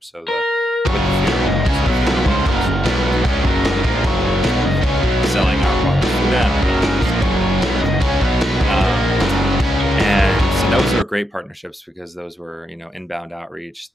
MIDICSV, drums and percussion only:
0, 0, Header, 1, 2, 480
1, 0, Start_track
1, 0, Key_signature, -6, "major"
1, 0, Tempo, 396825
1, 1044, Time_signature, 4, 2, 24, 8
1, 13331, End_track
2, 0, Start_track
2, 0, Title_t, "Drums"
2, 1049, Note_on_c, 9, 36, 103
2, 1050, Note_on_c, 9, 49, 59
2, 1170, Note_off_c, 9, 36, 0
2, 1171, Note_off_c, 9, 49, 0
2, 1534, Note_on_c, 9, 49, 58
2, 1545, Note_on_c, 9, 38, 108
2, 1655, Note_off_c, 9, 49, 0
2, 1666, Note_off_c, 9, 38, 0
2, 2011, Note_on_c, 9, 36, 100
2, 2011, Note_on_c, 9, 49, 58
2, 2132, Note_off_c, 9, 36, 0
2, 2132, Note_off_c, 9, 49, 0
2, 2251, Note_on_c, 9, 36, 99
2, 2372, Note_off_c, 9, 36, 0
2, 2496, Note_on_c, 9, 49, 63
2, 2507, Note_on_c, 9, 38, 117
2, 2617, Note_off_c, 9, 49, 0
2, 2628, Note_off_c, 9, 38, 0
2, 2732, Note_on_c, 9, 36, 102
2, 2853, Note_off_c, 9, 36, 0
2, 2972, Note_on_c, 9, 36, 104
2, 2978, Note_on_c, 9, 49, 65
2, 3093, Note_off_c, 9, 36, 0
2, 3099, Note_off_c, 9, 49, 0
2, 3454, Note_on_c, 9, 49, 64
2, 3465, Note_on_c, 9, 38, 101
2, 3575, Note_off_c, 9, 49, 0
2, 3586, Note_off_c, 9, 38, 0
2, 3930, Note_on_c, 9, 36, 113
2, 3940, Note_on_c, 9, 49, 55
2, 4051, Note_off_c, 9, 36, 0
2, 4061, Note_off_c, 9, 49, 0
2, 4170, Note_on_c, 9, 36, 98
2, 4291, Note_off_c, 9, 36, 0
2, 4410, Note_on_c, 9, 49, 58
2, 4421, Note_on_c, 9, 38, 112
2, 4531, Note_off_c, 9, 49, 0
2, 4542, Note_off_c, 9, 38, 0
2, 4650, Note_on_c, 9, 36, 111
2, 4771, Note_off_c, 9, 36, 0
2, 4891, Note_on_c, 9, 36, 115
2, 4892, Note_on_c, 9, 49, 54
2, 5011, Note_off_c, 9, 36, 0
2, 5013, Note_off_c, 9, 49, 0
2, 5367, Note_on_c, 9, 49, 64
2, 5378, Note_on_c, 9, 38, 106
2, 5488, Note_off_c, 9, 49, 0
2, 5499, Note_off_c, 9, 38, 0
2, 5847, Note_on_c, 9, 36, 104
2, 5849, Note_on_c, 9, 49, 56
2, 5968, Note_off_c, 9, 36, 0
2, 5970, Note_off_c, 9, 49, 0
2, 6089, Note_on_c, 9, 36, 90
2, 6210, Note_off_c, 9, 36, 0
2, 6326, Note_on_c, 9, 49, 61
2, 6337, Note_on_c, 9, 38, 115
2, 6447, Note_off_c, 9, 49, 0
2, 6458, Note_off_c, 9, 38, 0
2, 6570, Note_on_c, 9, 36, 117
2, 6691, Note_off_c, 9, 36, 0
2, 6808, Note_on_c, 9, 36, 111
2, 6812, Note_on_c, 9, 49, 67
2, 6929, Note_off_c, 9, 36, 0
2, 6933, Note_off_c, 9, 49, 0
2, 7285, Note_on_c, 9, 49, 62
2, 7296, Note_on_c, 9, 38, 94
2, 7406, Note_off_c, 9, 49, 0
2, 7417, Note_off_c, 9, 38, 0
2, 7772, Note_on_c, 9, 36, 112
2, 7774, Note_on_c, 9, 49, 57
2, 7893, Note_off_c, 9, 36, 0
2, 7895, Note_off_c, 9, 49, 0
2, 8013, Note_on_c, 9, 36, 104
2, 8134, Note_off_c, 9, 36, 0
2, 8250, Note_on_c, 9, 49, 55
2, 8261, Note_on_c, 9, 38, 107
2, 8371, Note_off_c, 9, 49, 0
2, 8382, Note_off_c, 9, 38, 0
2, 8492, Note_on_c, 9, 36, 99
2, 8613, Note_off_c, 9, 36, 0
2, 8734, Note_on_c, 9, 36, 104
2, 8736, Note_on_c, 9, 49, 57
2, 8855, Note_off_c, 9, 36, 0
2, 8857, Note_off_c, 9, 49, 0
2, 9218, Note_on_c, 9, 49, 55
2, 9229, Note_on_c, 9, 38, 113
2, 9339, Note_off_c, 9, 49, 0
2, 9350, Note_off_c, 9, 38, 0
2, 9694, Note_on_c, 9, 36, 100
2, 9695, Note_on_c, 9, 49, 65
2, 9815, Note_off_c, 9, 36, 0
2, 9816, Note_off_c, 9, 49, 0
2, 9935, Note_on_c, 9, 36, 94
2, 10056, Note_off_c, 9, 36, 0
2, 10173, Note_on_c, 9, 49, 65
2, 10184, Note_on_c, 9, 38, 113
2, 10294, Note_off_c, 9, 49, 0
2, 10305, Note_off_c, 9, 38, 0
2, 10412, Note_on_c, 9, 36, 106
2, 10533, Note_off_c, 9, 36, 0
2, 10654, Note_on_c, 9, 36, 113
2, 10658, Note_on_c, 9, 49, 66
2, 10775, Note_off_c, 9, 36, 0
2, 10779, Note_off_c, 9, 49, 0
2, 11131, Note_on_c, 9, 49, 60
2, 11142, Note_on_c, 9, 38, 102
2, 11252, Note_off_c, 9, 49, 0
2, 11263, Note_off_c, 9, 38, 0
2, 11612, Note_on_c, 9, 36, 106
2, 11614, Note_on_c, 9, 49, 68
2, 11733, Note_off_c, 9, 36, 0
2, 11734, Note_off_c, 9, 49, 0
2, 12091, Note_on_c, 9, 49, 58
2, 12102, Note_on_c, 9, 38, 118
2, 12212, Note_off_c, 9, 49, 0
2, 12223, Note_off_c, 9, 38, 0
2, 12330, Note_on_c, 9, 36, 111
2, 12451, Note_off_c, 9, 36, 0
2, 12570, Note_on_c, 9, 36, 112
2, 12575, Note_on_c, 9, 49, 60
2, 12691, Note_off_c, 9, 36, 0
2, 12696, Note_off_c, 9, 49, 0
2, 13052, Note_on_c, 9, 49, 55
2, 13062, Note_on_c, 9, 38, 109
2, 13173, Note_off_c, 9, 49, 0
2, 13183, Note_off_c, 9, 38, 0
2, 13331, End_track
0, 0, End_of_file